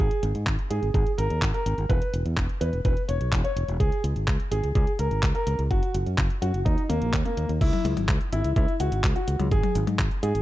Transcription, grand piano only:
0, 0, Header, 1, 2, 480
1, 0, Start_track
1, 0, Tempo, 476190
1, 1911, Time_signature, 4, 2, 24, 8
1, 10497, End_track
2, 0, Start_track
2, 0, Title_t, "Grand piano"
2, 0, Program_c, 0, 0
2, 0, Note_on_c, 0, 68, 92
2, 219, Note_off_c, 0, 68, 0
2, 709, Note_on_c, 0, 68, 83
2, 863, Note_off_c, 0, 68, 0
2, 952, Note_on_c, 0, 68, 84
2, 1105, Note_off_c, 0, 68, 0
2, 1189, Note_on_c, 0, 70, 94
2, 1420, Note_off_c, 0, 70, 0
2, 1551, Note_on_c, 0, 70, 91
2, 1781, Note_off_c, 0, 70, 0
2, 1909, Note_on_c, 0, 71, 91
2, 2140, Note_off_c, 0, 71, 0
2, 2629, Note_on_c, 0, 71, 87
2, 2783, Note_off_c, 0, 71, 0
2, 2871, Note_on_c, 0, 71, 86
2, 3024, Note_off_c, 0, 71, 0
2, 3108, Note_on_c, 0, 73, 92
2, 3340, Note_off_c, 0, 73, 0
2, 3470, Note_on_c, 0, 73, 90
2, 3700, Note_off_c, 0, 73, 0
2, 3829, Note_on_c, 0, 68, 95
2, 4060, Note_off_c, 0, 68, 0
2, 4550, Note_on_c, 0, 68, 88
2, 4704, Note_off_c, 0, 68, 0
2, 4790, Note_on_c, 0, 68, 86
2, 4944, Note_off_c, 0, 68, 0
2, 5030, Note_on_c, 0, 70, 90
2, 5260, Note_off_c, 0, 70, 0
2, 5389, Note_on_c, 0, 70, 91
2, 5620, Note_off_c, 0, 70, 0
2, 5751, Note_on_c, 0, 66, 101
2, 5981, Note_off_c, 0, 66, 0
2, 6469, Note_on_c, 0, 66, 88
2, 6623, Note_off_c, 0, 66, 0
2, 6706, Note_on_c, 0, 63, 90
2, 6862, Note_off_c, 0, 63, 0
2, 6948, Note_on_c, 0, 58, 97
2, 7179, Note_off_c, 0, 58, 0
2, 7310, Note_on_c, 0, 58, 90
2, 7540, Note_off_c, 0, 58, 0
2, 7671, Note_on_c, 0, 64, 100
2, 7901, Note_off_c, 0, 64, 0
2, 8390, Note_on_c, 0, 64, 87
2, 8544, Note_off_c, 0, 64, 0
2, 8630, Note_on_c, 0, 64, 92
2, 8784, Note_off_c, 0, 64, 0
2, 8872, Note_on_c, 0, 66, 101
2, 9102, Note_off_c, 0, 66, 0
2, 9231, Note_on_c, 0, 66, 89
2, 9461, Note_off_c, 0, 66, 0
2, 9592, Note_on_c, 0, 68, 105
2, 9821, Note_off_c, 0, 68, 0
2, 10310, Note_on_c, 0, 68, 87
2, 10464, Note_off_c, 0, 68, 0
2, 10497, End_track
0, 0, End_of_file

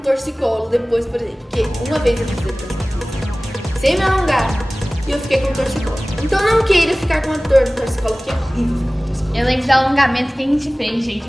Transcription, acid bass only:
0, 0, Header, 1, 2, 480
1, 0, Start_track
1, 0, Key_signature, 5, "minor"
1, 0, Tempo, 422535
1, 1740, Time_signature, 4, 2, 24, 8
1, 12623, End_track
2, 0, Start_track
2, 0, Title_t, "Acid bass"
2, 0, Program_c, 0, 38
2, 1741, Note_on_c, 0, 44, 82
2, 1982, Note_on_c, 0, 47, 99
2, 1999, Note_off_c, 0, 44, 0
2, 2085, Note_off_c, 0, 47, 0
2, 2107, Note_on_c, 0, 44, 76
2, 2201, Note_off_c, 0, 44, 0
2, 2220, Note_on_c, 0, 56, 98
2, 2346, Note_on_c, 0, 43, 82
2, 2363, Note_off_c, 0, 56, 0
2, 2384, Note_off_c, 0, 43, 0
2, 2459, Note_on_c, 0, 44, 76
2, 2564, Note_off_c, 0, 44, 0
2, 2585, Note_on_c, 0, 44, 96
2, 2648, Note_off_c, 0, 44, 0
2, 2700, Note_on_c, 0, 51, 106
2, 2804, Note_off_c, 0, 51, 0
2, 3066, Note_on_c, 0, 44, 77
2, 3104, Note_off_c, 0, 44, 0
2, 3182, Note_on_c, 0, 44, 86
2, 3421, Note_on_c, 0, 47, 97
2, 3438, Note_off_c, 0, 44, 0
2, 3524, Note_off_c, 0, 47, 0
2, 3547, Note_on_c, 0, 44, 73
2, 3641, Note_off_c, 0, 44, 0
2, 3663, Note_on_c, 0, 56, 103
2, 3788, Note_on_c, 0, 43, 78
2, 3805, Note_off_c, 0, 56, 0
2, 3825, Note_off_c, 0, 43, 0
2, 3902, Note_on_c, 0, 44, 74
2, 4005, Note_off_c, 0, 44, 0
2, 4028, Note_on_c, 0, 44, 108
2, 4090, Note_off_c, 0, 44, 0
2, 4141, Note_on_c, 0, 51, 96
2, 4245, Note_off_c, 0, 51, 0
2, 4508, Note_on_c, 0, 44, 73
2, 4545, Note_off_c, 0, 44, 0
2, 4622, Note_on_c, 0, 44, 87
2, 4861, Note_on_c, 0, 47, 107
2, 4878, Note_off_c, 0, 44, 0
2, 4965, Note_off_c, 0, 47, 0
2, 4988, Note_on_c, 0, 44, 76
2, 5081, Note_off_c, 0, 44, 0
2, 5102, Note_on_c, 0, 56, 107
2, 5227, Note_on_c, 0, 43, 78
2, 5244, Note_off_c, 0, 56, 0
2, 5264, Note_off_c, 0, 43, 0
2, 5342, Note_on_c, 0, 44, 76
2, 5445, Note_off_c, 0, 44, 0
2, 5468, Note_on_c, 0, 44, 102
2, 5530, Note_off_c, 0, 44, 0
2, 5582, Note_on_c, 0, 52, 104
2, 5685, Note_off_c, 0, 52, 0
2, 5947, Note_on_c, 0, 45, 78
2, 5984, Note_off_c, 0, 45, 0
2, 6062, Note_on_c, 0, 45, 83
2, 6301, Note_on_c, 0, 48, 103
2, 6318, Note_off_c, 0, 45, 0
2, 6404, Note_off_c, 0, 48, 0
2, 6426, Note_on_c, 0, 45, 76
2, 6521, Note_off_c, 0, 45, 0
2, 6542, Note_on_c, 0, 57, 109
2, 6667, Note_on_c, 0, 43, 77
2, 6684, Note_off_c, 0, 57, 0
2, 6704, Note_off_c, 0, 43, 0
2, 6782, Note_on_c, 0, 45, 80
2, 6885, Note_off_c, 0, 45, 0
2, 6908, Note_on_c, 0, 45, 99
2, 6970, Note_off_c, 0, 45, 0
2, 7021, Note_on_c, 0, 52, 104
2, 7125, Note_off_c, 0, 52, 0
2, 7388, Note_on_c, 0, 45, 78
2, 7425, Note_off_c, 0, 45, 0
2, 9422, Note_on_c, 0, 44, 96
2, 9645, Note_off_c, 0, 44, 0
2, 12623, End_track
0, 0, End_of_file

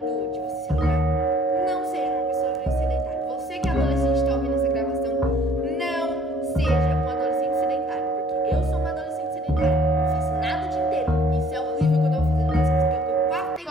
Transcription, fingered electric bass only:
0, 0, Header, 1, 2, 480
1, 0, Start_track
1, 0, Key_signature, -6, "minor"
1, 0, Tempo, 731707
1, 537, Time_signature, 4, 2, 24, 8
1, 8897, End_track
2, 0, Start_track
2, 0, Title_t, "Fingered electric bass"
2, 0, Program_c, 0, 33
2, 459, Note_on_c, 0, 38, 88
2, 527, Note_off_c, 0, 38, 0
2, 540, Note_on_c, 0, 39, 98
2, 743, Note_off_c, 0, 39, 0
2, 1744, Note_on_c, 0, 36, 82
2, 1945, Note_off_c, 0, 36, 0
2, 2383, Note_on_c, 0, 36, 97
2, 2450, Note_off_c, 0, 36, 0
2, 2464, Note_on_c, 0, 37, 100
2, 3394, Note_off_c, 0, 37, 0
2, 3426, Note_on_c, 0, 36, 93
2, 3627, Note_off_c, 0, 36, 0
2, 4301, Note_on_c, 0, 38, 85
2, 4368, Note_off_c, 0, 38, 0
2, 4381, Note_on_c, 0, 39, 108
2, 4584, Note_off_c, 0, 39, 0
2, 5585, Note_on_c, 0, 37, 90
2, 5786, Note_off_c, 0, 37, 0
2, 6221, Note_on_c, 0, 38, 89
2, 6288, Note_off_c, 0, 38, 0
2, 6306, Note_on_c, 0, 39, 90
2, 7235, Note_off_c, 0, 39, 0
2, 7265, Note_on_c, 0, 39, 92
2, 7466, Note_off_c, 0, 39, 0
2, 7746, Note_on_c, 0, 51, 96
2, 7946, Note_off_c, 0, 51, 0
2, 7989, Note_on_c, 0, 39, 74
2, 8188, Note_off_c, 0, 39, 0
2, 8229, Note_on_c, 0, 39, 103
2, 8428, Note_off_c, 0, 39, 0
2, 8897, End_track
0, 0, End_of_file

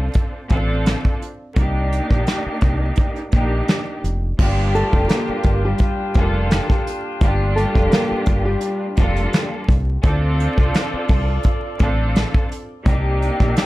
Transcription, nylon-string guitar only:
0, 0, Header, 1, 2, 480
1, 0, Start_track
1, 0, Key_signature, -2, "minor"
1, 0, Tempo, 705882
1, 1065, Time_signature, 4, 2, 24, 8
1, 9283, End_track
2, 0, Start_track
2, 0, Title_t, "Nylon-string guitar"
2, 0, Program_c, 0, 24
2, 3227, Note_on_c, 0, 69, 98
2, 3233, Note_on_c, 0, 57, 72
2, 3442, Note_off_c, 0, 69, 0
2, 3445, Note_off_c, 0, 57, 0
2, 3456, Note_on_c, 0, 70, 77
2, 3461, Note_on_c, 0, 58, 60
2, 3808, Note_off_c, 0, 70, 0
2, 3811, Note_off_c, 0, 58, 0
2, 3841, Note_on_c, 0, 67, 84
2, 3848, Note_on_c, 0, 55, 65
2, 4881, Note_off_c, 0, 67, 0
2, 4884, Note_off_c, 0, 55, 0
2, 5139, Note_on_c, 0, 69, 82
2, 5143, Note_on_c, 0, 57, 62
2, 5358, Note_off_c, 0, 69, 0
2, 5360, Note_off_c, 0, 57, 0
2, 5379, Note_on_c, 0, 70, 97
2, 5385, Note_on_c, 0, 58, 69
2, 5730, Note_off_c, 0, 70, 0
2, 5732, Note_off_c, 0, 58, 0
2, 5747, Note_on_c, 0, 67, 92
2, 5752, Note_on_c, 0, 55, 61
2, 6444, Note_off_c, 0, 67, 0
2, 6446, Note_off_c, 0, 55, 0
2, 9283, End_track
0, 0, End_of_file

